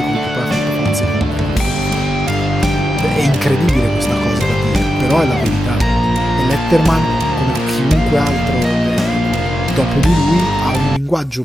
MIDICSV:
0, 0, Header, 1, 6, 480
1, 0, Start_track
1, 0, Key_signature, -2, "minor"
1, 0, Tempo, 706714
1, 1064, Time_signature, 6, 3, 24, 8
1, 7447, End_track
2, 0, Start_track
2, 0, Title_t, "Lead electric guitar"
2, 0, Program_c, 0, 29
2, 0, Note_on_c, 0, 78, 88
2, 349, Note_on_c, 0, 74, 110
2, 559, Note_off_c, 0, 78, 0
2, 799, Note_off_c, 0, 74, 0
2, 1090, Note_on_c, 0, 79, 103
2, 1543, Note_off_c, 0, 79, 0
2, 1546, Note_on_c, 0, 77, 96
2, 1768, Note_off_c, 0, 77, 0
2, 1790, Note_on_c, 0, 79, 90
2, 2239, Note_off_c, 0, 79, 0
2, 2504, Note_on_c, 0, 74, 91
2, 2956, Note_off_c, 0, 74, 0
2, 2998, Note_on_c, 0, 72, 84
2, 3214, Note_off_c, 0, 72, 0
2, 3229, Note_on_c, 0, 79, 101
2, 3678, Note_off_c, 0, 79, 0
2, 3949, Note_on_c, 0, 82, 117
2, 4399, Note_off_c, 0, 82, 0
2, 4434, Note_on_c, 0, 81, 97
2, 4669, Note_off_c, 0, 81, 0
2, 4672, Note_on_c, 0, 82, 89
2, 4984, Note_off_c, 0, 82, 0
2, 4984, Note_on_c, 0, 81, 89
2, 5120, Note_off_c, 0, 81, 0
2, 5383, Note_on_c, 0, 77, 116
2, 5836, Note_off_c, 0, 77, 0
2, 5873, Note_on_c, 0, 75, 97
2, 6092, Note_off_c, 0, 75, 0
2, 6118, Note_on_c, 0, 77, 94
2, 6564, Note_off_c, 0, 77, 0
2, 6830, Note_on_c, 0, 82, 103
2, 7258, Note_on_c, 0, 79, 71
2, 7274, Note_off_c, 0, 82, 0
2, 7304, Note_on_c, 0, 81, 100
2, 7305, Note_off_c, 0, 79, 0
2, 7447, Note_off_c, 0, 81, 0
2, 7447, End_track
3, 0, Start_track
3, 0, Title_t, "Clean electric guitar"
3, 0, Program_c, 1, 27
3, 344, Note_on_c, 1, 66, 81
3, 1064, Note_off_c, 1, 66, 0
3, 7447, End_track
4, 0, Start_track
4, 0, Title_t, "Distorted electric guitar"
4, 0, Program_c, 2, 30
4, 0, Note_on_c, 2, 50, 81
4, 0, Note_on_c, 2, 57, 93
4, 0, Note_on_c, 2, 62, 90
4, 95, Note_off_c, 2, 50, 0
4, 100, Note_off_c, 2, 57, 0
4, 103, Note_off_c, 2, 62, 0
4, 103, Note_on_c, 2, 50, 75
4, 109, Note_on_c, 2, 57, 78
4, 111, Note_on_c, 2, 62, 88
4, 340, Note_off_c, 2, 50, 0
4, 341, Note_off_c, 2, 57, 0
4, 347, Note_off_c, 2, 62, 0
4, 348, Note_on_c, 2, 50, 74
4, 349, Note_on_c, 2, 57, 82
4, 356, Note_on_c, 2, 62, 89
4, 577, Note_off_c, 2, 50, 0
4, 584, Note_off_c, 2, 57, 0
4, 585, Note_on_c, 2, 50, 90
4, 586, Note_off_c, 2, 62, 0
4, 592, Note_on_c, 2, 57, 83
4, 594, Note_on_c, 2, 62, 89
4, 813, Note_off_c, 2, 50, 0
4, 821, Note_off_c, 2, 57, 0
4, 822, Note_on_c, 2, 50, 82
4, 829, Note_off_c, 2, 62, 0
4, 829, Note_on_c, 2, 57, 81
4, 837, Note_on_c, 2, 62, 90
4, 1049, Note_off_c, 2, 50, 0
4, 1052, Note_off_c, 2, 57, 0
4, 1056, Note_off_c, 2, 62, 0
4, 1064, Note_on_c, 2, 43, 89
4, 1067, Note_on_c, 2, 50, 97
4, 1069, Note_on_c, 2, 55, 99
4, 1298, Note_off_c, 2, 43, 0
4, 1299, Note_off_c, 2, 50, 0
4, 1301, Note_on_c, 2, 43, 82
4, 1307, Note_on_c, 2, 50, 88
4, 1310, Note_off_c, 2, 55, 0
4, 1313, Note_on_c, 2, 55, 86
4, 1538, Note_off_c, 2, 43, 0
4, 1538, Note_off_c, 2, 50, 0
4, 1540, Note_on_c, 2, 43, 72
4, 1545, Note_off_c, 2, 55, 0
4, 1546, Note_on_c, 2, 50, 83
4, 1548, Note_on_c, 2, 55, 82
4, 1767, Note_off_c, 2, 43, 0
4, 1775, Note_on_c, 2, 43, 82
4, 1776, Note_off_c, 2, 50, 0
4, 1781, Note_off_c, 2, 55, 0
4, 1784, Note_on_c, 2, 50, 87
4, 1789, Note_on_c, 2, 55, 96
4, 2009, Note_off_c, 2, 43, 0
4, 2014, Note_off_c, 2, 50, 0
4, 2017, Note_on_c, 2, 43, 79
4, 2018, Note_off_c, 2, 55, 0
4, 2023, Note_on_c, 2, 50, 87
4, 2026, Note_on_c, 2, 55, 89
4, 2249, Note_off_c, 2, 43, 0
4, 2252, Note_off_c, 2, 50, 0
4, 2257, Note_on_c, 2, 43, 78
4, 2258, Note_off_c, 2, 55, 0
4, 2260, Note_on_c, 2, 50, 81
4, 2266, Note_on_c, 2, 55, 88
4, 2493, Note_off_c, 2, 43, 0
4, 2500, Note_off_c, 2, 50, 0
4, 2501, Note_on_c, 2, 43, 99
4, 2505, Note_off_c, 2, 55, 0
4, 2508, Note_on_c, 2, 50, 99
4, 2514, Note_on_c, 2, 55, 101
4, 2737, Note_off_c, 2, 43, 0
4, 2743, Note_off_c, 2, 50, 0
4, 2746, Note_on_c, 2, 43, 92
4, 2747, Note_off_c, 2, 55, 0
4, 2751, Note_on_c, 2, 50, 90
4, 2755, Note_on_c, 2, 55, 93
4, 2976, Note_off_c, 2, 43, 0
4, 2980, Note_off_c, 2, 50, 0
4, 2984, Note_on_c, 2, 43, 78
4, 2985, Note_off_c, 2, 55, 0
4, 2988, Note_on_c, 2, 50, 82
4, 2993, Note_on_c, 2, 55, 90
4, 3213, Note_off_c, 2, 43, 0
4, 3218, Note_off_c, 2, 50, 0
4, 3222, Note_on_c, 2, 43, 81
4, 3225, Note_off_c, 2, 55, 0
4, 3226, Note_on_c, 2, 50, 86
4, 3233, Note_on_c, 2, 55, 87
4, 3458, Note_off_c, 2, 43, 0
4, 3461, Note_off_c, 2, 50, 0
4, 3466, Note_off_c, 2, 55, 0
4, 3466, Note_on_c, 2, 43, 92
4, 3469, Note_on_c, 2, 50, 88
4, 3474, Note_on_c, 2, 55, 96
4, 3693, Note_off_c, 2, 43, 0
4, 3701, Note_off_c, 2, 50, 0
4, 3701, Note_off_c, 2, 55, 0
4, 3701, Note_on_c, 2, 43, 79
4, 3709, Note_on_c, 2, 50, 82
4, 3709, Note_on_c, 2, 55, 93
4, 3928, Note_off_c, 2, 43, 0
4, 3931, Note_off_c, 2, 50, 0
4, 3932, Note_off_c, 2, 55, 0
4, 3946, Note_on_c, 2, 46, 91
4, 3953, Note_on_c, 2, 53, 106
4, 3956, Note_on_c, 2, 58, 107
4, 4185, Note_off_c, 2, 46, 0
4, 4188, Note_on_c, 2, 46, 81
4, 4193, Note_off_c, 2, 53, 0
4, 4193, Note_off_c, 2, 58, 0
4, 4195, Note_on_c, 2, 58, 92
4, 4196, Note_on_c, 2, 53, 89
4, 4423, Note_off_c, 2, 46, 0
4, 4425, Note_on_c, 2, 46, 77
4, 4428, Note_off_c, 2, 53, 0
4, 4431, Note_on_c, 2, 53, 93
4, 4432, Note_off_c, 2, 58, 0
4, 4435, Note_on_c, 2, 58, 86
4, 4653, Note_off_c, 2, 46, 0
4, 4657, Note_off_c, 2, 53, 0
4, 4661, Note_on_c, 2, 46, 84
4, 4666, Note_on_c, 2, 53, 90
4, 4667, Note_off_c, 2, 58, 0
4, 4670, Note_on_c, 2, 58, 90
4, 4894, Note_off_c, 2, 46, 0
4, 4901, Note_off_c, 2, 53, 0
4, 4902, Note_on_c, 2, 46, 76
4, 4909, Note_on_c, 2, 53, 91
4, 4913, Note_off_c, 2, 58, 0
4, 4916, Note_on_c, 2, 58, 90
4, 5130, Note_off_c, 2, 46, 0
4, 5135, Note_off_c, 2, 53, 0
4, 5138, Note_on_c, 2, 46, 75
4, 5143, Note_on_c, 2, 53, 77
4, 5145, Note_off_c, 2, 58, 0
4, 5148, Note_on_c, 2, 58, 81
4, 5373, Note_off_c, 2, 46, 0
4, 5378, Note_off_c, 2, 53, 0
4, 5381, Note_on_c, 2, 46, 97
4, 5386, Note_on_c, 2, 53, 97
4, 5389, Note_off_c, 2, 58, 0
4, 5392, Note_on_c, 2, 58, 96
4, 5611, Note_off_c, 2, 46, 0
4, 5618, Note_off_c, 2, 53, 0
4, 5619, Note_on_c, 2, 46, 88
4, 5625, Note_off_c, 2, 58, 0
4, 5626, Note_on_c, 2, 53, 94
4, 5627, Note_on_c, 2, 58, 95
4, 5852, Note_off_c, 2, 46, 0
4, 5859, Note_off_c, 2, 53, 0
4, 5860, Note_on_c, 2, 46, 78
4, 5867, Note_off_c, 2, 58, 0
4, 5867, Note_on_c, 2, 53, 85
4, 5869, Note_on_c, 2, 58, 90
4, 6088, Note_off_c, 2, 46, 0
4, 6095, Note_off_c, 2, 53, 0
4, 6096, Note_on_c, 2, 46, 82
4, 6102, Note_off_c, 2, 58, 0
4, 6103, Note_on_c, 2, 53, 90
4, 6104, Note_on_c, 2, 58, 83
4, 6327, Note_off_c, 2, 46, 0
4, 6330, Note_off_c, 2, 53, 0
4, 6335, Note_on_c, 2, 46, 78
4, 6338, Note_on_c, 2, 53, 94
4, 6340, Note_off_c, 2, 58, 0
4, 6343, Note_on_c, 2, 58, 97
4, 6569, Note_off_c, 2, 46, 0
4, 6571, Note_off_c, 2, 53, 0
4, 6577, Note_on_c, 2, 46, 77
4, 6579, Note_on_c, 2, 53, 88
4, 6581, Note_off_c, 2, 58, 0
4, 6583, Note_on_c, 2, 58, 86
4, 6806, Note_off_c, 2, 46, 0
4, 6808, Note_off_c, 2, 53, 0
4, 6810, Note_on_c, 2, 43, 93
4, 6812, Note_on_c, 2, 50, 91
4, 6819, Note_on_c, 2, 55, 93
4, 7051, Note_off_c, 2, 43, 0
4, 7051, Note_off_c, 2, 50, 0
4, 7053, Note_on_c, 2, 43, 85
4, 7058, Note_off_c, 2, 55, 0
4, 7059, Note_on_c, 2, 50, 87
4, 7061, Note_on_c, 2, 55, 90
4, 7291, Note_off_c, 2, 43, 0
4, 7291, Note_off_c, 2, 50, 0
4, 7294, Note_on_c, 2, 43, 77
4, 7299, Note_on_c, 2, 50, 85
4, 7302, Note_off_c, 2, 55, 0
4, 7305, Note_on_c, 2, 55, 92
4, 7447, Note_off_c, 2, 43, 0
4, 7447, Note_off_c, 2, 50, 0
4, 7447, Note_off_c, 2, 55, 0
4, 7447, Note_off_c, 2, 58, 0
4, 7447, End_track
5, 0, Start_track
5, 0, Title_t, "Picked electric bass"
5, 0, Program_c, 3, 34
5, 1063, Note_on_c, 3, 31, 94
5, 1516, Note_off_c, 3, 31, 0
5, 1547, Note_on_c, 3, 31, 90
5, 1768, Note_off_c, 3, 31, 0
5, 1786, Note_on_c, 3, 31, 94
5, 2008, Note_off_c, 3, 31, 0
5, 2033, Note_on_c, 3, 34, 89
5, 2251, Note_off_c, 3, 34, 0
5, 2274, Note_on_c, 3, 43, 93
5, 2492, Note_off_c, 3, 43, 0
5, 2505, Note_on_c, 3, 31, 98
5, 2727, Note_off_c, 3, 31, 0
5, 2755, Note_on_c, 3, 38, 87
5, 2972, Note_off_c, 3, 38, 0
5, 2989, Note_on_c, 3, 31, 92
5, 3209, Note_off_c, 3, 31, 0
5, 3226, Note_on_c, 3, 31, 88
5, 3447, Note_off_c, 3, 31, 0
5, 3471, Note_on_c, 3, 38, 91
5, 3690, Note_off_c, 3, 38, 0
5, 3710, Note_on_c, 3, 31, 94
5, 3945, Note_off_c, 3, 31, 0
5, 3945, Note_on_c, 3, 34, 96
5, 4396, Note_off_c, 3, 34, 0
5, 4423, Note_on_c, 3, 34, 88
5, 4646, Note_off_c, 3, 34, 0
5, 4657, Note_on_c, 3, 34, 90
5, 4883, Note_off_c, 3, 34, 0
5, 4898, Note_on_c, 3, 38, 89
5, 5123, Note_off_c, 3, 38, 0
5, 5137, Note_on_c, 3, 46, 87
5, 5362, Note_off_c, 3, 46, 0
5, 5376, Note_on_c, 3, 34, 97
5, 5602, Note_off_c, 3, 34, 0
5, 5620, Note_on_c, 3, 29, 93
5, 5844, Note_off_c, 3, 29, 0
5, 5858, Note_on_c, 3, 34, 90
5, 6083, Note_off_c, 3, 34, 0
5, 6096, Note_on_c, 3, 34, 88
5, 6323, Note_off_c, 3, 34, 0
5, 6332, Note_on_c, 3, 29, 86
5, 6561, Note_off_c, 3, 29, 0
5, 6577, Note_on_c, 3, 34, 87
5, 6803, Note_off_c, 3, 34, 0
5, 6818, Note_on_c, 3, 31, 95
5, 7275, Note_off_c, 3, 31, 0
5, 7303, Note_on_c, 3, 31, 88
5, 7447, Note_off_c, 3, 31, 0
5, 7447, End_track
6, 0, Start_track
6, 0, Title_t, "Drums"
6, 346, Note_on_c, 9, 38, 57
6, 414, Note_off_c, 9, 38, 0
6, 581, Note_on_c, 9, 48, 76
6, 649, Note_off_c, 9, 48, 0
6, 701, Note_on_c, 9, 47, 74
6, 769, Note_off_c, 9, 47, 0
6, 821, Note_on_c, 9, 45, 94
6, 889, Note_off_c, 9, 45, 0
6, 943, Note_on_c, 9, 43, 82
6, 1011, Note_off_c, 9, 43, 0
6, 1064, Note_on_c, 9, 36, 108
6, 1064, Note_on_c, 9, 49, 125
6, 1132, Note_off_c, 9, 36, 0
6, 1132, Note_off_c, 9, 49, 0
6, 1305, Note_on_c, 9, 51, 74
6, 1373, Note_off_c, 9, 51, 0
6, 1547, Note_on_c, 9, 51, 79
6, 1615, Note_off_c, 9, 51, 0
6, 1785, Note_on_c, 9, 36, 75
6, 1785, Note_on_c, 9, 38, 115
6, 1785, Note_on_c, 9, 51, 103
6, 1853, Note_off_c, 9, 36, 0
6, 1853, Note_off_c, 9, 38, 0
6, 1853, Note_off_c, 9, 51, 0
6, 2027, Note_on_c, 9, 51, 74
6, 2095, Note_off_c, 9, 51, 0
6, 2268, Note_on_c, 9, 51, 76
6, 2336, Note_off_c, 9, 51, 0
6, 2505, Note_on_c, 9, 36, 115
6, 2506, Note_on_c, 9, 51, 103
6, 2573, Note_off_c, 9, 36, 0
6, 2574, Note_off_c, 9, 51, 0
6, 2749, Note_on_c, 9, 51, 70
6, 2817, Note_off_c, 9, 51, 0
6, 2992, Note_on_c, 9, 51, 72
6, 3060, Note_off_c, 9, 51, 0
6, 3225, Note_on_c, 9, 36, 80
6, 3231, Note_on_c, 9, 38, 107
6, 3231, Note_on_c, 9, 51, 89
6, 3293, Note_off_c, 9, 36, 0
6, 3299, Note_off_c, 9, 38, 0
6, 3299, Note_off_c, 9, 51, 0
6, 3466, Note_on_c, 9, 51, 73
6, 3534, Note_off_c, 9, 51, 0
6, 3708, Note_on_c, 9, 51, 72
6, 3776, Note_off_c, 9, 51, 0
6, 3942, Note_on_c, 9, 36, 119
6, 3944, Note_on_c, 9, 51, 94
6, 4010, Note_off_c, 9, 36, 0
6, 4012, Note_off_c, 9, 51, 0
6, 4181, Note_on_c, 9, 51, 72
6, 4249, Note_off_c, 9, 51, 0
6, 4420, Note_on_c, 9, 51, 73
6, 4488, Note_off_c, 9, 51, 0
6, 4656, Note_on_c, 9, 38, 107
6, 4656, Note_on_c, 9, 51, 97
6, 4657, Note_on_c, 9, 36, 78
6, 4724, Note_off_c, 9, 38, 0
6, 4724, Note_off_c, 9, 51, 0
6, 4725, Note_off_c, 9, 36, 0
6, 4893, Note_on_c, 9, 51, 78
6, 4960, Note_off_c, 9, 51, 0
6, 5129, Note_on_c, 9, 51, 77
6, 5197, Note_off_c, 9, 51, 0
6, 5371, Note_on_c, 9, 51, 106
6, 5375, Note_on_c, 9, 36, 110
6, 5439, Note_off_c, 9, 51, 0
6, 5443, Note_off_c, 9, 36, 0
6, 5614, Note_on_c, 9, 51, 73
6, 5682, Note_off_c, 9, 51, 0
6, 5853, Note_on_c, 9, 51, 78
6, 5921, Note_off_c, 9, 51, 0
6, 6098, Note_on_c, 9, 51, 96
6, 6099, Note_on_c, 9, 38, 110
6, 6166, Note_off_c, 9, 51, 0
6, 6167, Note_off_c, 9, 38, 0
6, 6340, Note_on_c, 9, 51, 73
6, 6408, Note_off_c, 9, 51, 0
6, 6576, Note_on_c, 9, 51, 73
6, 6644, Note_off_c, 9, 51, 0
6, 6812, Note_on_c, 9, 49, 102
6, 6817, Note_on_c, 9, 36, 118
6, 6880, Note_off_c, 9, 49, 0
6, 6885, Note_off_c, 9, 36, 0
6, 7059, Note_on_c, 9, 51, 69
6, 7127, Note_off_c, 9, 51, 0
6, 7298, Note_on_c, 9, 51, 72
6, 7366, Note_off_c, 9, 51, 0
6, 7447, End_track
0, 0, End_of_file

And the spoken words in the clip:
quello che poi ha fatto Fazio con che tempo che fa. È incredibile questa cosa da dire, però è la verità. E Letterman, come chiunque altro eh, dopo di lui, ha un linguaggio